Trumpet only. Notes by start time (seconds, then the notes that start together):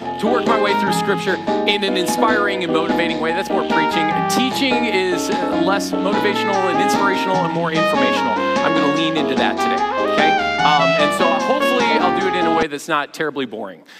0.48 C5
0.68 A#4
0.89 G#4
3.71 A#4
3.92 G#4
4.12 G4
6.13 B4
6.34 A4
6.55 G4
6.75 G#4
6.96 A#4
7.76 D#5
7.96 C#5
8.17 A#4
8.37 C5
8.57 C#5
9.58 G4
9.78 G#4
9.92 C5
10.05 D#5
10.19 G5
10.39 F5
10.59 F#5
10.79 E5
11.00 D5
11.20 C#5
11.40 C5
11.60 C#5
11.80 A#4
12.00 G4
12.21 G#4